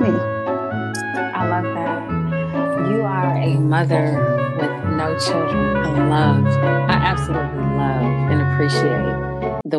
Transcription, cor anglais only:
\new Staff \with { instrumentName = "Cor anglais" } { \time 6/8 \key fis \minor \tempo 4. = 87 cis''4 e''8 fis''8 gis''8 fis''8 | e''8 cis''8 b'8 a'8 cis''8 d''8 | e''4 r2 | d''8 cis''8 b'8 a'8 cis''8 d''8 |
cis''8 b'8 a'8 b'8 cis''8 b'8 | a'8 gis'8 fis'8 eis'4. | fis'2~ fis'8 r8 | }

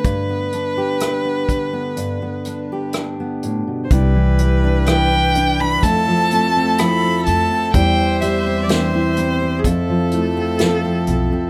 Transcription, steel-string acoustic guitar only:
\new Staff \with { instrumentName = "Steel-string acoustic guitar" } { \time 4/4 \key c \major \tempo 4 = 63 << { r16 b16 d'16 g'16 d'16 b8 b8 b16 d'16 g'16 d'16 b8. | e'8 g16 d'8 d'16 e'16 d'16 e'8 a16 c'8 c'16 e'16 c'16 | e'8 g16 c'8 c'16 e'16 c'16 e'8 a16 c'8 c'16 e'16 c'16 | } \\ { <g, d>4. d8 g,4. a,16 b,16 | c16 e8. e4 f,16 f8. f4 | e,16 e8. e4 f,16 f8. f4 | } >> }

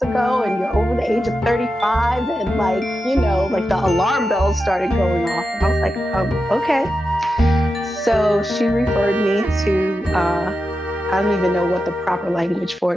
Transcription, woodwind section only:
\new Staff \with { instrumentName = "Woodwind section" } { \time 7/8 \key ees \lydian \tempo 4 = 85 << { <d f'>2.~ <d f'>8~ | <d f'>2.~ <d f'>8 | <ees g'>2.~ <ees g'>8~ | <ees g'>2.~ <ees g'>8 |
<ees bes g'>2.~ <ees bes g'>8 | } \\ { a2.~ a8~ | a2.~ a8 | bes2.~ bes8 | c'2.~ c'8 |
r2. r8 | } >> }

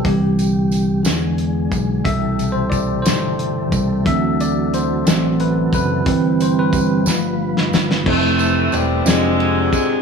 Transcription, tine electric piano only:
<<
  \new Staff \with { instrumentName = "Tine electric piano" } { \time 6/8 \key c \major \tempo 4. = 60 g'8 r2 r8 | e''8. c''16 d''8 c''4 r8 | e''8 d''8 c''4 b'8 b'8~ | b'8 c''16 b'4. r8. |
<a c' e' a' c''>4. <c' d' f' aes' d''>4. | }
  \new Staff \with { instrumentName = "Tine electric piano" } { \clef bass \time 6/8 \key c \major <d e b>8 r4 <d gis b>4. | <b, c g>2. | <e fis c'>4. <e fis c'>8 r4 | <e g c'>4. <f a b>4. |
r2. | }
>>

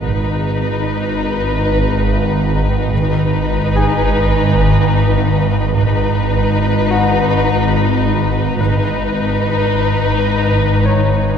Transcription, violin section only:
\new Staff \with { instrumentName = "Violin section" } { \time 5/4 \key gis \minor \tempo 4 = 106 <dis' b'>1~ <dis' b'>4 | <dis' b'>1~ <dis' b'>4 | <dis' b'>1~ <dis' b'>4 | <dis' b'>1~ <dis' b'>4 | }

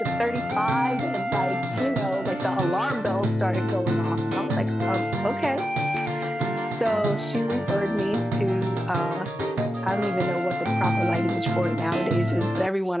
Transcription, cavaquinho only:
\new Staff \with { instrumentName = "Cavaquinho" } { \time 4/4 \key f \major \tempo 4 = 94 <d' a' d'' f''>8 <d' a' d'' f''>8. <a' d'' f''>16 <d' a' d'' f''>16 <a' d'' f''>16 <d' a' d'' f''>16 <d' a' d'' f''>16 <d' a' d'' f''>16 <d' a' d'' f''>16 r16 <a' d'' f''>16 <d' a' d'' f''>16 <a' d'' f''>16 | <d' a' c'' fis''>8 <d' a' c'' fis''>8. <a' c'' fis''>16 <d' a' c'' fis''>16 <a' c'' fis''>16 <d' a' c'' fis''>16 <d' a' c'' fis''>16 <d' a' c'' fis''>16 <d' a' c'' fis''>16 r16 <a' c'' fis''>16 <d' a' c'' fis''>16 <a' c'' fis''>16 | <f' bes' d'' g''>8 <f' bes' d'' g''>8. <bes' d'' g''>16 <f' bes' d'' g''>16 <bes' d'' g''>16 <f' bes' d'' g''>16 <f' bes' d'' g''>16 <f' bes' d'' g''>16 <f' bes' d'' g''>16 r16 <bes' d'' g''>16 <f' bes' d'' g''>16 <bes' d'' g''>16 | <d' bes' e'' g''>8 <d' bes' e'' g''>8. <bes' e'' g''>16 <d' bes' e'' g''>16 <bes' e'' g''>16 <ees' g' des'' ees''>16 <ees' g' des'' ees''>16 <ees' g' des'' ees''>16 <ees' g' des'' ees''>16 r16 <g' des'' ees''>16 <ees' g' des'' ees''>16 <g' des'' ees''>16 |
<d' a' c'' f''>8 <d' a' c'' f''>8. <a' c'' f''>16 <d' a' c'' f''>16 <a' c'' f''>16 <d' a' c'' f''>16 <d' a' c'' f''>16 <d' a' c'' f''>16 <d' a' c'' f''>16 r16 <a' c'' f''>16 <d' a' c'' f''>16 <a' c'' f''>16 | }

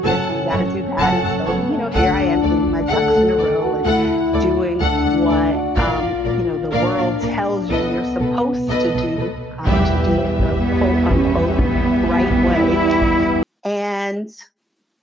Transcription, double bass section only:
\new Staff \with { instrumentName = "Double bass section" } { \clef bass \time 4/4 \key b \phrygian \tempo 4 = 125 fis,,8 r8 fis,,8 r8 fis,,8 fis,,8 fis,,8 r8 | d,8 r8 d,8 r8 d,8 d,8 d,8 r8 | d,8 r8 d,8 r8 d,8 d,8 d,8 r8 | bes,,8 r8 bes,,8 r8 bes,,8 bes,,8 bes,,8 r8 |
b,,8 r8 b,,8 r8 b,,8 b,,8 b,,8 r8 | \key e \minor e,1~ | e,1 | }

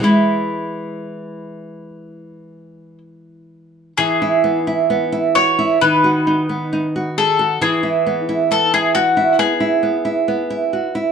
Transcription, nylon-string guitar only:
\new Staff \with { instrumentName = "Nylon-string guitar" } { \time 4/4 \key e \major \tempo 4 = 66 <e gis e'>1 | e16 e'16 b16 e'16 b16 e'16 fis'16 e'16 dis16 fis'16 dis'16 b16 dis'16 fis'16 gis'16 fis'16 | e16 e'16 b16 e'16 b16 e'16 fis'16 e'16 b16 e'16 b16 e'16 b16 e'16 fis'16 e'16 | }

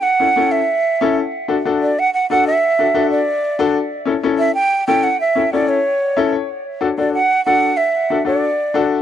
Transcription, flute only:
\new Staff \with { instrumentName = "Flute" } { \time 4/4 \key d \major \tempo 4 = 186 fis''4. e''2 r8 | r4. d''8 fis''8 fis''8 fis''8 e''8~ | e''4. d''2 r8 | r4. e''8 g''4 g''8 fis''8 |
e''4 d''8 cis''2 r8 | r4. d''8 fis''4 fis''4 | e''4. d''2 r8 | }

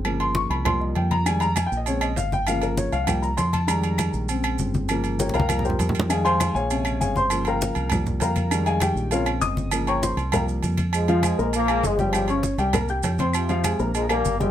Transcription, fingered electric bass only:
\new Staff \with { instrumentName = "Fingered electric bass" } { \clef bass \time 4/4 \key f \minor \tempo 4 = 199 g,,4. c,4. f,4~ | f,4. bes,,4. g,,4~ | g,,4. c,4. f,4~ | f,4. bes,,4. g,,4~ |
g,,4. c,4. f,4~ | f,4. bes,,4. g,,4~ | g,,4. c,4. f,4~ | f,4. bes,,4. g,,4~ |
g,,4. c,4. f,4~ | f,4. bes,,4. g,,4~ | g,,4. c,4. f,4~ | f,4. bes,,4. g,,4 | }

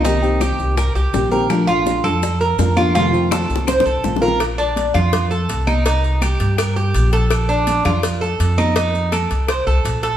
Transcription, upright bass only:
\new Staff \with { instrumentName = "Upright bass" } { \clef bass \time 4/4 \key bes \major \tempo 4 = 165 c,4. c,4 c,8 bes,,4~ | bes,,4. f,4. f,4~ | f,4. c,4 c,8 bes,,4~ | bes,,4. f,4. c,4~ |
c,4. g,4. bes,,4~ | bes,,4. f,4. f,4~ | f,4. c,4 c,8 bes,,4 | }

